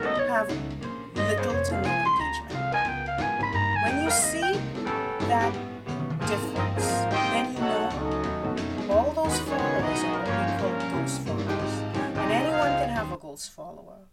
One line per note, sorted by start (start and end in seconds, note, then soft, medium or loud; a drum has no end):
0.01 0.10 D#3 medium
0.01 0.46 A3 medium
0.01 0.10 B3 medium
0.01 0.46 B3 medium
0.01 0.10 C#4 medium
0.01 0.46 C#4 medium
0.01 0.46 D#4 medium
0.01 0.47 F#4 medium
0.01 0.10 A4 loud
0.01 muted upright bass stroke soft
0.01 ride medium
0.06 0.20 D#5 loud
0.14 0.48 B1 medium
0.14 0.37 B2 medium
0.14 0.38 A3 medium
0.14 0.38 C#4 soft
0.14 0.39 D#4 medium
0.14 kick soft
0.14 ride medium
0.19 0.50 C#5 medium
0.47 0.81 C#2 medium
0.47 0.70 B2 medium
0.47 0.71 A3 medium
0.47 0.71 C#4 medium
0.47 0.72 D#4 medium
0.47 kick soft
0.47 snare medium
0.47 hi-hat pedal medium
0.47 ride medium
0.70 ride soft
0.81 1.15 A#1 medium
0.81 1.04 A#3 medium
0.81 1.05 C#4 medium
0.81 1.05 G#4 medium
0.81 1.06 C5 medium
0.81 kick soft
0.81 ride medium
1.15 1.49 G1 loud
1.15 1.38 A#3 medium
1.15 1.38 C#4 medium
1.15 1.39 G#4 medium
1.15 1.39 C5 medium
1.15 1.40 D#5 loud
1.15 kick soft
1.15 snare medium
1.15 hi-hat pedal medium
1.15 ride medium
1.36 1.45 C#3 loud
1.36 1.46 A#3 medium
1.36 1.45 C4 medium
1.36 1.45 G#4 loud
1.36 1.55 C5 loud
1.36 ride medium
1.48 1.82 F1 medium
1.48 1.72 A#3 medium
1.48 1.72 C#4 medium
1.48 1.73 G#4 medium
1.48 1.73 C5 medium
1.48 kick soft
1.48 ride medium
1.53 1.72 C#5 medium
1.70 1.81 A#3 medium
1.70 1.82 C4 medium
1.70 1.82 C#4 medium
1.70 1.82 F4 medium
1.70 1.82 G#4 medium
1.70 1.87 F5 medium
1.83 2.16 C2 medium
1.83 2.05 A#3 medium
1.83 2.06 C#4 medium
1.83 2.06 G#4 medium
1.83 2.06 C5 medium
1.83 2.05 G#5 medium
1.83 kick soft
1.83 snare medium
1.83 hi-hat pedal medium
1.83 ride medium
2.03 2.15 G#3 medium
2.03 2.15 C4 medium
2.03 2.16 D4 medium
2.03 2.16 F4 medium
2.03 2.16 G4 medium
2.03 2.22 C6 loud
2.03 ride soft
2.16 2.49 D2 medium
2.16 2.39 D3 soft
2.16 2.40 C4 medium
2.16 2.40 F4 medium
2.16 2.41 G#4 medium
2.16 kick soft
2.16 ride medium
2.20 2.40 A#5 loud
2.41 2.56 D5 medium
2.50 2.83 C2 loud
2.50 2.73 D3 medium
2.50 2.74 C4 medium
2.50 2.74 F4 medium
2.50 2.74 G#4 medium
2.50 kick soft
2.50 snare medium
2.50 hi-hat pedal soft
2.50 ride medium
2.54 2.73 F5 medium
2.71 2.79 F3 medium
2.71 2.80 B3 medium
2.71 2.80 D#4 medium
2.71 2.80 A#4 loud
2.71 2.89 G#5 loud
2.71 ride medium
2.83 3.17 C#2 medium
2.83 3.06 C#3 medium
2.83 3.07 B3 medium
2.83 3.07 F4 medium
2.83 3.08 A#4 medium
2.83 kick soft
2.83 ride medium
2.88 3.07 G5 loud
3.06 3.23 F5 loud
3.06 ride medium
3.17 3.51 G#2 loud
3.17 3.40 C#3 medium
3.17 3.41 B3 medium
3.17 3.41 F4 medium
3.17 3.41 A#4 medium
3.17 kick soft
3.17 snare medium
3.17 hi-hat pedal medium
3.17 ride medium
3.22 3.41 G#5 medium
3.38 3.50 A#3 medium
3.38 3.50 C4 medium
3.38 3.50 D#4 medium
3.38 3.50 G4 medium
3.38 3.51 A#4 medium
3.38 kick medium
3.38 ride medium
3.42 3.57 B5 loud
3.50 3.84 G2 medium
3.50 3.74 C3 soft
3.50 3.74 G3 medium
3.50 3.74 A#3 medium
3.50 3.75 D#4 medium
3.50 kick soft
3.50 snare soft
3.50 ride medium
3.55 3.77 A#5 loud
3.73 3.91 G#5 loud
3.73 kick medium
3.84 4.18 F2 loud
3.84 4.07 C3 medium
3.84 4.07 G3 medium
3.84 4.08 A#3 medium
3.84 4.36 A#3 medium
3.84 4.37 C4 medium
3.84 4.08 D#4 medium
3.84 4.37 D#4 soft
3.84 4.37 G4 medium
3.84 4.37 A#4 medium
3.84 kick soft
3.84 snare medium
3.84 hi-hat pedal medium
3.84 ride medium
3.89 4.09 G5 loud
4.05 4.14 G3 loud
4.05 4.14 C4 loud
4.05 4.14 D#4 loud
4.05 4.14 A#4 loud
4.05 snare medium
4.05 ride medium
4.10 4.24 F5 loud
4.17 4.52 D#2 medium
4.17 4.41 C3 soft
4.17 4.41 G3 medium
4.17 4.42 A#3 medium
4.17 4.42 D#4 medium
4.17 kick soft
4.17 ride medium
4.23 4.42 D#5 medium
4.42 4.49 G5 loud
4.51 4.73 C2 loud
4.51 4.75 C3 medium
4.51 4.75 G3 medium
4.51 4.76 A#3 medium
4.51 4.76 D#4 medium
4.51 kick soft
4.51 snare medium
4.51 hi-hat pedal medium
4.51 ride medium
4.64 snare soft
4.74 4.85 B3 medium
4.74 4.85 C#4 medium
4.74 4.85 E4 medium
4.74 4.86 G4 medium
4.74 4.86 A4 medium
4.74 snare soft
4.74 ride medium
4.84 5.06 A1 loud
4.84 5.08 A2 medium
4.84 5.37 G3 loud
4.84 5.09 G3 medium
4.84 5.36 B3 medium
4.84 5.10 B3 medium
4.84 5.36 C#4 medium
4.84 5.36 A4 loud
4.84 kick soft
4.84 ride medium
4.89 5.10 C#4 medium
5.08 muted upright bass stroke soft
5.19 5.52 G1 loud
5.19 5.42 A2 medium
5.19 5.42 G3 medium
5.19 5.70 B3 medium
5.19 5.43 B3 medium
5.19 5.70 C#4 medium
5.19 5.43 C#4 medium
5.19 5.70 E4 medium
5.19 5.71 G4 medium
5.19 5.71 A4 medium
5.19 kick soft
5.19 snare medium
5.19 hi-hat pedal medium
5.19 ride medium
5.39 5.48 G3 loud
5.39 5.49 B3 medium
5.39 5.49 C#4 medium
5.39 5.49 G4 loud
5.39 snare medium
5.39 ride medium
5.53 5.86 A1 medium
5.53 5.76 A2 medium
5.53 5.76 G3 medium
5.53 5.77 B3 medium
5.53 5.78 C#4 medium
5.53 kick soft
5.53 ride medium
5.86 6.20 B1 medium
5.86 6.09 A2 medium
5.86 6.10 G3 medium
5.86 6.10 B3 medium
5.86 6.10 C#4 medium
5.86 hi-hat pedal medium
5.86 mid tom medium
5.99 mid tom medium
6.10 mid tom medium
6.19 6.41 G#1 medium
6.19 6.43 G#2 medium
6.19 6.35 F3 medium
6.19 6.44 F3 medium
6.19 6.35 A#3 medium
6.19 6.44 A#3 medium
6.19 6.35 C4 medium
6.19 6.45 C4 medium
6.19 6.34 G#4 medium
6.19 kick medium
6.19 crash medium
6.42 6.53 A#3 medium
6.42 6.53 C4 medium
6.42 6.53 D#4 medium
6.42 6.54 F4 medium
6.42 6.54 G#4 medium
6.42 muted upright bass stroke soft
6.54 6.88 G1 loud
6.54 6.77 G#2 medium
6.54 6.64 F3 medium
6.54 6.77 F3 medium
6.54 6.78 A#3 medium
6.54 6.64 C4 medium
6.54 6.78 C4 medium
6.54 6.66 C4 medium
6.54 6.64 D#4 medium
6.54 6.66 F4 medium
6.54 6.66 A#4 medium
6.54 6.66 D#5 medium
6.54 kick soft
6.54 hi-hat pedal medium
6.54 ride medium
6.74 6.84 F3 medium
6.74 7.08 F3 medium
6.74 6.83 A#3 medium
6.74 6.87 A#3 medium
6.74 6.83 C4 medium
6.74 6.87 C4 medium
6.74 6.87 D#4 medium
6.74 6.87 F4 medium
6.74 7.08 F4 medium
6.74 6.83 G#4 loud
6.74 6.88 G#4 loud
6.78 7.08 C4 medium
6.78 7.09 D#4 medium
6.78 7.09 A#4 medium
6.78 7.09 C5 medium
6.78 7.09 F5 medium
6.87 7.21 G#1 medium
6.87 7.10 G#2 medium
6.87 7.11 F3 medium
6.87 7.11 A#3 medium
6.87 7.12 C4 medium
6.87 kick soft
6.87 ride medium
7.10 7.42 C4 loud
7.10 7.41 D#4 loud
7.10 7.43 F4 loud
7.10 7.41 G4 loud
7.10 7.43 C5 loud
7.10 7.43 D#5 loud
7.10 7.43 G5 loud
7.10 snare loud
7.10 ride medium
7.21 7.55 A#1 medium
7.21 7.44 G#2 medium
7.21 7.45 F3 medium
7.21 7.45 A#3 medium
7.21 7.45 C4 medium
7.21 hi-hat pedal medium
7.44 ride medium
7.55 7.88 B1 loud
7.55 7.78 B2 medium
7.55 7.87 A3 loud
7.55 7.78 A3 medium
7.55 7.79 C#4 medium
7.55 7.87 D#4 loud
7.55 7.79 D#4 medium
7.55 7.87 F#4 loud
7.55 kick soft
7.55 ride medium
7.60 7.90 D#4 medium
7.60 7.90 A4 medium
7.60 7.90 C#5 medium
7.60 7.90 F#5 loud
7.89 8.22 C#2 loud
7.89 8.12 B2 medium
7.89 8.53 F#3 medium
7.89 8.12 A3 medium
7.89 8.53 A3 medium
7.89 8.12 C#4 medium
7.89 8.53 D#4 medium
7.89 8.13 D#4 medium
7.89 kick soft
7.89 hi-hat pedal medium
7.89 ride medium
7.94 8.55 C#4 medium
7.94 8.55 F#4 medium
7.94 8.55 A4 medium
7.94 8.55 D#5 medium
8.11 ride medium
8.22 8.56 D#2 medium
8.22 8.45 B2 medium
8.22 8.46 A3 medium
8.22 8.46 C#4 medium
8.22 8.47 D#4 medium
8.22 kick soft
8.22 ride medium
8.43 8.54 A3 medium
8.43 8.55 B3 medium
8.43 8.55 C#4 medium
8.43 8.55 D#4 medium
8.43 8.55 F#4 medium
8.43 kick medium
8.55 8.77 F2 loud
8.55 8.78 B2 medium
8.55 8.79 A3 medium
8.55 8.79 C#4 medium
8.55 8.80 D#4 medium
8.55 kick soft
8.55 hi-hat pedal medium
8.55 ride medium
8.68 snare soft
8.76 8.88 G#3 medium
8.76 8.88 B3 medium
8.76 8.88 C#4 medium
8.76 8.89 D#4 medium
8.76 8.89 G#4 medium
8.76 muted upright bass stroke soft
8.76 snare medium
8.76 ride soft
8.89 9.23 E2 loud
8.89 9.12 E3 medium
8.89 9.12 G#3 medium
8.89 9.13 C#4 medium
8.89 9.13 D#4 medium
8.89 kick soft
8.89 ride medium
9.23 9.57 D#2 loud
9.23 9.35 D#3 medium
9.23 9.46 E3 medium
9.23 9.47 G#3 medium
9.23 9.34 G#3 medium
9.23 9.35 B3 medium
9.23 9.47 C#4 medium
9.23 9.47 D#4 medium
9.23 kick soft
9.23 hi-hat pedal medium
9.23 ride medium
9.30 9.38 G#3 medium
9.30 9.38 D#4 medium
9.30 9.38 F#4 medium
9.30 9.38 B4 loud
9.46 9.77 D#3 loud
9.46 9.77 G#3 medium
9.46 9.77 C#4 loud
9.46 9.79 G#4 medium
9.46 snare medium
9.46 ride medium
9.50 9.79 B3 medium
9.50 9.79 F#4 medium
9.50 9.79 C#5 loud
9.56 9.90 C#2 medium
9.56 9.80 E3 medium
9.56 9.80 G#3 medium
9.56 9.77 G#3 medium
9.56 9.77 B3 medium
9.56 9.77 C#4 medium
9.56 9.81 C#4 medium
9.56 9.77 D#4 medium
9.56 9.81 D#4 medium
9.56 9.77 F#4 medium
9.56 kick soft
9.56 ride medium
9.78 10.12 G#3 loud
9.78 10.13 B3 loud
9.78 10.12 D#4 loud
9.78 kick loud
9.78 crash medium
9.83 10.14 B3 loud
9.83 10.14 F#4 loud
9.83 10.15 G#4 loud
9.83 10.15 D#5 loud
9.90 10.23 B1 loud
9.90 10.14 E3 medium
9.90 10.14 G#3 medium
9.90 10.14 C#4 medium
9.90 10.15 D#4 medium
9.90 hi-hat pedal medium
10.11 10.55 G3 medium
10.11 10.56 C#4 medium
10.11 10.56 F4 medium
10.11 10.56 A#4 loud
10.11 ride medium
10.23 10.58 G1 loud
10.23 10.47 G2 medium
10.23 10.55 F3 loud
10.23 10.48 F3 medium
10.23 10.56 A#3 loud
10.23 10.57 A#3 loud
10.23 10.56 C#4 medium
10.23 kick soft
10.23 ride medium
10.27 10.49 A#3 medium
10.27 10.49 C#4 medium
10.27 10.57 F4 medium
10.27 10.57 G4 loud
10.27 10.57 C#5 loud
10.46 snare medium
10.58 10.91 A#1 loud
10.58 10.82 G2 medium
10.58 10.90 F3 medium
10.58 10.82 F3 medium
10.58 11.23 G3 medium
10.58 11.22 A#3 medium
10.58 10.82 A#3 medium
10.58 11.22 C#4 medium
10.58 11.23 C#4 medium
10.58 10.83 C#4 medium
10.58 10.91 F4 medium
10.58 11.23 A#4 medium
10.58 kick soft
10.58 hi-hat pedal medium
10.58 ride medium
10.80 ride medium
10.92 11.25 C2 medium
10.92 11.15 C3 medium
10.92 11.15 E3 medium
10.92 11.11 A#3 medium
10.92 11.16 A#3 medium
10.92 11.12 C4 medium
10.92 11.12 C#4 medium
10.92 11.16 C#4 medium
10.92 11.12 E4 medium
10.92 11.12 G4 medium
10.92 kick soft
11.25 11.59 G1 loud
11.25 11.48 C3 medium
11.25 11.49 E3 medium
11.25 11.49 A#3 medium
11.25 11.49 C#4 medium
11.25 hi-hat pedal medium
11.37 snare medium
11.47 11.91 F3 loud
11.47 11.91 G#3 medium
11.47 11.91 D#4 loud
11.47 11.91 G4 loud
11.47 snare loud
11.59 11.92 G#1 medium
11.59 11.82 F3 medium
11.59 11.79 G#3 medium
11.59 11.83 G#3 medium
11.59 11.79 C4 medium
11.59 11.79 D#4 medium
11.59 11.83 D#4 medium
11.59 11.79 F4 medium
11.59 11.80 G4 medium
11.59 11.84 G4 medium
11.59 kick medium
11.59 crash medium
11.93 12.26 A#1 loud
11.93 12.16 F3 medium
11.93 12.13 G#3 medium
11.93 12.16 G#3 medium
11.93 12.05 A#3 medium
11.93 12.13 C4 medium
11.93 12.06 C#4 medium
11.93 12.13 D#4 medium
11.93 12.17 D#4 medium
11.93 12.05 D#4 medium
11.93 12.13 F4 medium
11.93 12.17 G4 medium
11.93 12.05 G4 medium
11.93 12.13 G#4 medium
11.93 12.05 C#5 medium
11.93 kick soft
11.93 hi-hat pedal medium
11.93 ride medium
12.14 12.23 F3 loud
12.14 12.23 G#3 medium
12.14 12.47 G#3 medium
12.14 12.47 C4 medium
12.14 12.22 D#4 loud
12.14 12.47 D#4 medium
12.14 12.23 G4 loud
12.14 kick loud
12.14 crash medium
12.18 12.48 C4 medium
12.18 12.48 G4 medium
12.18 12.48 G#4 medium
12.18 12.48 D#5 loud
12.27 12.60 C2 medium
12.27 12.50 F3 medium
12.27 12.51 G#3 medium
12.27 12.51 D#4 medium
12.27 12.52 G4 medium
12.48 12.82 G#3 medium
12.48 12.82 C4 medium
12.48 12.83 D#4 loud
12.48 12.82 F4 medium
12.48 12.83 G#4 loud
12.48 12.83 C5 medium
12.48 12.83 F5 loud
12.61 12.94 C#2 medium
12.61 12.84 F3 medium
12.61 12.84 G#3 medium
12.61 12.84 D#4 medium
12.61 12.85 G4 medium
12.61 kick soft
12.61 hi-hat pedal medium
12.61 ride medium
12.83 ride medium
12.95 13.15 D#2 loud
12.95 13.15 D#3 medium
12.95 13.15 C#4 medium
12.95 13.15 G4 medium
12.95 13.15 C5 medium
12.95 kick soft
12.95 ride medium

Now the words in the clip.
have little to no engagement. When you see that difference, then you know all those followers are what we call ghost followers. And anyone can have a ghost follower.